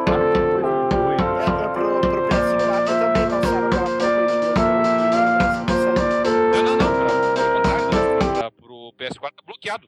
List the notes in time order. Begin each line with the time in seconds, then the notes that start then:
0.06 D3 A3 C4 F4 A4 D5, kick
0.35 C4 F4 D5, kick
0.63 C4 F4 G4 E5
0.91 C4 F4 G4 D5, kick
1.19 C4 F4 A4, kick
1.47 C4 F4 D5, kick
1.76 C4 F4 C5 D5
2.03 C4 F4 D5, kick
2.31 A#2 F3 A#3 F4 C5 D5, kick, closed hi-hat
2.59 A#3 F4 C5, closed hi-hat
2.73 closed hi-hat
2.86 A#3 F4 C5 E5, closed hi-hat
3.15 A#3 F4 C5, kick, closed hi-hat
3.29 D5, closed hi-hat
3.43 A#3 F4 A#4 C5, kick, closed hi-hat
3.72 A#3 F4 C5, kick, closed hi-hat
3.86 closed hi-hat
3.99 A#3 F4 C5 D5, closed hi-hat
4.28 A#3 F4 A#4, closed hi-hat
4.42 closed hi-hat
4.56 A#2 F3 A#3 F4 A4 E5, kick, closed hi-hat
4.84 A#3 F4 G4, closed hi-hat
4.98 closed hi-hat
5.12 A#3 F4 D5 F5, closed hi-hat
5.26 closed hi-hat
5.40 A#3 F4 G4, kick, closed hi-hat
5.54 closed hi-hat
5.68 A#3 F4 C5, kick, closed hi-hat
5.96 A#3 F4 C5 D5, kick, closed hi-hat
6.10 closed hi-hat
6.24 A#3 F4 A4 C5, closed hi-hat
6.51 A#3 F4 C5, closed hi-hat
6.66 closed hi-hat
6.80 C3 G3 C4 E4 A#4 D5, kick, closed hi-hat
6.94 closed hi-hat
7.08 C4 E4 D5, closed hi-hat
7.22 closed hi-hat
7.36 C4 E4 A#4 C5, closed hi-hat
7.64 C4 E4 E5, kick, closed hi-hat
7.78 closed hi-hat
7.92 C4 E4 A4 D5, kick, closed hi-hat
8.20 C4 E4 G4, kick, closed hi-hat
8.35 closed hi-hat